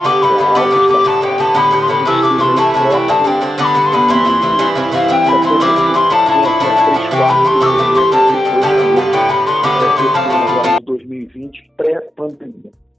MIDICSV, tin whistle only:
0, 0, Header, 1, 2, 480
1, 0, Start_track
1, 0, Tempo, 335946
1, 81, Time_signature, 6, 3, 24, 8
1, 15407, End_track
2, 0, Start_track
2, 0, Title_t, "Tin whistle"
2, 0, Program_c, 0, 75
2, 80, Note_on_c, 0, 86, 101
2, 312, Note_on_c, 0, 83, 90
2, 333, Note_off_c, 0, 86, 0
2, 549, Note_off_c, 0, 83, 0
2, 558, Note_on_c, 0, 83, 80
2, 809, Note_on_c, 0, 86, 89
2, 830, Note_off_c, 0, 83, 0
2, 1266, Note_off_c, 0, 86, 0
2, 1274, Note_on_c, 0, 86, 95
2, 1531, Note_on_c, 0, 81, 95
2, 1553, Note_off_c, 0, 86, 0
2, 1752, Note_off_c, 0, 81, 0
2, 1761, Note_on_c, 0, 79, 82
2, 1998, Note_on_c, 0, 81, 75
2, 2019, Note_off_c, 0, 79, 0
2, 2234, Note_on_c, 0, 83, 86
2, 2255, Note_off_c, 0, 81, 0
2, 2585, Note_off_c, 0, 83, 0
2, 2593, Note_on_c, 0, 84, 81
2, 2711, Note_off_c, 0, 84, 0
2, 2726, Note_on_c, 0, 83, 92
2, 2962, Note_on_c, 0, 88, 103
2, 2983, Note_off_c, 0, 83, 0
2, 3183, Note_on_c, 0, 86, 93
2, 3205, Note_off_c, 0, 88, 0
2, 3436, Note_on_c, 0, 84, 77
2, 3457, Note_off_c, 0, 86, 0
2, 3686, Note_on_c, 0, 81, 83
2, 3708, Note_off_c, 0, 84, 0
2, 3911, Note_off_c, 0, 81, 0
2, 3919, Note_on_c, 0, 81, 70
2, 4146, Note_off_c, 0, 81, 0
2, 4172, Note_on_c, 0, 79, 89
2, 4421, Note_on_c, 0, 81, 97
2, 4443, Note_off_c, 0, 79, 0
2, 4665, Note_on_c, 0, 79, 85
2, 4687, Note_off_c, 0, 81, 0
2, 4897, Note_off_c, 0, 79, 0
2, 5149, Note_on_c, 0, 86, 81
2, 5201, Note_on_c, 0, 83, 88
2, 5215, Note_off_c, 0, 86, 0
2, 5514, Note_on_c, 0, 84, 78
2, 5535, Note_off_c, 0, 83, 0
2, 5626, Note_on_c, 0, 83, 87
2, 5648, Note_off_c, 0, 84, 0
2, 5861, Note_on_c, 0, 84, 98
2, 5882, Note_off_c, 0, 83, 0
2, 6670, Note_off_c, 0, 84, 0
2, 7064, Note_on_c, 0, 77, 92
2, 7313, Note_on_c, 0, 79, 103
2, 7334, Note_off_c, 0, 77, 0
2, 7549, Note_on_c, 0, 83, 91
2, 7570, Note_off_c, 0, 79, 0
2, 7778, Note_off_c, 0, 83, 0
2, 7785, Note_on_c, 0, 84, 83
2, 8025, Note_on_c, 0, 86, 98
2, 8046, Note_off_c, 0, 84, 0
2, 8490, Note_off_c, 0, 86, 0
2, 8498, Note_on_c, 0, 84, 98
2, 8745, Note_on_c, 0, 81, 101
2, 8766, Note_off_c, 0, 84, 0
2, 8976, Note_off_c, 0, 81, 0
2, 8995, Note_on_c, 0, 81, 91
2, 9215, Note_on_c, 0, 83, 82
2, 9236, Note_off_c, 0, 81, 0
2, 9468, Note_on_c, 0, 81, 91
2, 9490, Note_off_c, 0, 83, 0
2, 9949, Note_on_c, 0, 77, 91
2, 9971, Note_off_c, 0, 81, 0
2, 10178, Note_off_c, 0, 77, 0
2, 10186, Note_on_c, 0, 79, 107
2, 10422, Note_on_c, 0, 83, 97
2, 10444, Note_off_c, 0, 79, 0
2, 10661, Note_on_c, 0, 84, 90
2, 10682, Note_off_c, 0, 83, 0
2, 10894, Note_on_c, 0, 88, 91
2, 10915, Note_off_c, 0, 84, 0
2, 10942, Note_on_c, 0, 86, 99
2, 10956, Note_off_c, 0, 88, 0
2, 11378, Note_on_c, 0, 84, 97
2, 11399, Note_off_c, 0, 86, 0
2, 11599, Note_off_c, 0, 84, 0
2, 11608, Note_on_c, 0, 81, 104
2, 11857, Note_off_c, 0, 81, 0
2, 11857, Note_on_c, 0, 81, 87
2, 11911, Note_on_c, 0, 79, 95
2, 11926, Note_off_c, 0, 81, 0
2, 12320, Note_off_c, 0, 79, 0
2, 12328, Note_on_c, 0, 81, 80
2, 12384, Note_on_c, 0, 79, 87
2, 12398, Note_off_c, 0, 81, 0
2, 12808, Note_on_c, 0, 77, 94
2, 12830, Note_off_c, 0, 79, 0
2, 13047, Note_on_c, 0, 79, 105
2, 13069, Note_off_c, 0, 77, 0
2, 13285, Note_on_c, 0, 83, 92
2, 13306, Note_off_c, 0, 79, 0
2, 13506, Note_off_c, 0, 83, 0
2, 13514, Note_on_c, 0, 84, 83
2, 13775, Note_on_c, 0, 86, 98
2, 13797, Note_off_c, 0, 84, 0
2, 14246, Note_on_c, 0, 84, 92
2, 14267, Note_off_c, 0, 86, 0
2, 14490, Note_on_c, 0, 81, 104
2, 14511, Note_off_c, 0, 84, 0
2, 14715, Note_off_c, 0, 81, 0
2, 14724, Note_on_c, 0, 81, 81
2, 14953, Note_on_c, 0, 83, 74
2, 14974, Note_off_c, 0, 81, 0
2, 15185, Note_off_c, 0, 83, 0
2, 15194, Note_on_c, 0, 81, 92
2, 15407, Note_off_c, 0, 81, 0
2, 15407, End_track
0, 0, End_of_file